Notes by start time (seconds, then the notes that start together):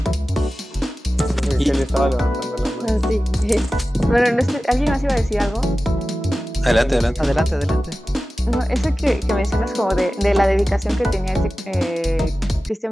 0.06 E3 F#3 A3 E4, kick, closed hi-hat, tambourine
0.13 C#2, open hi-hat, tambourine
0.29 F#2, closed hi-hat, tambourine
0.36 B1 A3 B3 D4 F#4, kick, crash, tambourine
0.51 closed hi-hat, tambourine
0.59 snare, open hi-hat, tambourine
0.74 F#1, closed hi-hat, tambourine
0.82 snare, tambourine
0.97 closed hi-hat, tambourine
1.05 B1, open hi-hat, tambourine
1.20 A3 B3 D4 A4, kick, snare, closed hi-hat, tambourine
1.28 tambourine
1.43 snare, closed hi-hat, tambourine
1.51 kick, open hi-hat, tambourine
1.66 B1, closed hi-hat, tambourine
1.74 snare, tambourine
1.89 B1, closed hi-hat, tambourine
1.96 A3 B3 D4 F#4, open hi-hat, tambourine
2.12 closed hi-hat, tambourine
2.19 B1 A3 B3 D4 B4, kick, tambourine
2.35 closed hi-hat, tambourine
2.42 snare, open hi-hat, tambourine
2.58 F#1, closed hi-hat, tambourine
2.65 snare, tambourine
2.80 closed hi-hat, tambourine
2.88 B1, open hi-hat, tambourine
3.03 A3 B3 D4 F#4, snare, closed hi-hat, tambourine
3.11 tambourine
3.26 closed hi-hat, tambourine
3.34 kick, open hi-hat, tambourine
3.49 B1, closed hi-hat, tambourine
3.57 snare, tambourine
3.72 F#1 A3 B3 D4 B4, kick, closed hi-hat, tambourine
3.80 open hi-hat, tambourine
3.95 closed hi-hat, tambourine
4.03 F#1 E3 F#3 A3 C#4, kick, tambourine
4.18 closed hi-hat, tambourine
4.26 snare, open hi-hat, tambourine
4.41 F#2, closed hi-hat, tambourine
4.48 snare, tambourine
4.64 closed hi-hat, tambourine
4.71 F#1, open hi-hat, tambourine
4.87 E3 F#3 A3 D#4, kick, snare, closed hi-hat, tambourine
4.94 tambourine
5.10 snare, closed hi-hat, tambourine
5.17 kick, open hi-hat, tambourine
5.32 F#1, closed hi-hat, tambourine
5.40 snare, tambourine
5.55 F#1, closed hi-hat, tambourine
5.63 E3 F#3 A3 C#4, open hi-hat, tambourine
5.78 closed hi-hat, tambourine
5.86 F#1 E3 F#3 A3 E4, kick, tambourine
6.01 closed hi-hat, tambourine
6.09 snare, open hi-hat, tambourine
6.24 F#2, closed hi-hat, tambourine
6.32 snare, tambourine
6.47 closed hi-hat, tambourine
6.55 F#1, open hi-hat, tambourine
6.70 E3 F#3 A3 C#4, kick, snare, closed hi-hat, tambourine
6.77 tambourine
6.93 closed hi-hat, tambourine
7.00 kick, open hi-hat, tambourine
7.16 F#1, closed hi-hat, tambourine
7.23 A1, snare, tambourine
7.38 E3 F#3 A3 E4, kick, closed hi-hat, tambourine
7.46 C#2, open hi-hat, tambourine
7.61 F#2, closed hi-hat, tambourine
7.69 B1 A3 B3 D4 F#4, kick, tambourine
7.84 closed hi-hat, tambourine
7.92 snare, open hi-hat, tambourine
8.07 F#1, closed hi-hat, tambourine
8.15 snare, tambourine
8.30 closed hi-hat, tambourine
8.38 B1, open hi-hat, tambourine
8.53 A3 B3 D4 A4, kick, snare, closed hi-hat, tambourine
8.61 tambourine
8.76 snare, closed hi-hat, tambourine
8.84 kick, open hi-hat, tambourine
8.99 B1, closed hi-hat, tambourine
9.06 snare, tambourine
9.22 B1, closed hi-hat, tambourine
9.29 A3 B3 D4 F#4, open hi-hat, tambourine
9.45 closed hi-hat, tambourine
9.52 B1 A3 B3 D4 B4, kick, tambourine
9.67 closed hi-hat, tambourine
9.75 snare, open hi-hat, tambourine
9.90 F#1, closed hi-hat, tambourine
9.98 snare, tambourine
10.13 closed hi-hat, tambourine
10.21 B1, open hi-hat, tambourine
10.36 A3 B3 D4 F#4, snare, closed hi-hat, tambourine
10.44 tambourine
10.59 closed hi-hat, tambourine
10.67 kick, open hi-hat, tambourine
10.82 B1, closed hi-hat, tambourine
10.89 snare, tambourine
11.05 F#1 A3 B3 D4 B4, kick, closed hi-hat, tambourine
11.12 open hi-hat, tambourine
11.28 closed hi-hat, tambourine
11.35 F#1 E3 F#3 A3 C#4, kick, tambourine
11.51 closed hi-hat, tambourine
11.58 snare, open hi-hat, tambourine
11.73 F#2, closed hi-hat, tambourine
11.81 snare, tambourine
11.96 closed hi-hat, tambourine
12.04 F#1, open hi-hat, tambourine
12.19 E3 F#3 A3 D#4, kick, snare, closed hi-hat, tambourine
12.27 tambourine
12.42 snare, closed hi-hat, tambourine
12.50 kick, open hi-hat, tambourine
12.65 F#1, closed hi-hat, tambourine